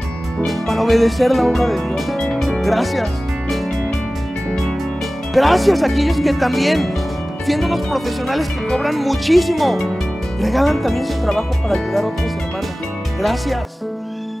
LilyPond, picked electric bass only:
\new Staff \with { instrumentName = "Picked electric bass" } { \clef bass \time 7/8 \key e \dorian \tempo 4 = 138 e,4. e,16 cis8 d,16 e,16 r16 d,8 | d,4. d,16 b,8 cis,16 d,16 r16 fis,8 | b,,4. b,,16 a,8 a,,16 b,,16 r16 a,,8 | d,4. d,16 b,8 cis,16 d,16 r16 cis,8 |
e,4. e,16 cis8 d,16 e,16 r16 fis,8 | g,16 b,16 g,16 r16 d,8 r16 d,8 b,4~ b,16 | g,4 g,16 r16 g,8 d,16 r16 b,,8. cis,16 | fis,16 a,16 fis,16 r16 cis,8 r16 cis,8 a,4~ a,16 |
e,4 e,16 r16 g,8 d,16 r16 b,,8. d,16 | }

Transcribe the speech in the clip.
para obedecer la obra de Dios. Gracias. Gracias a aquellos que también, siendo unos profesionales que cobran muchísimo, regalan también su trabajo para ayudar a otros hermanos. Gracias.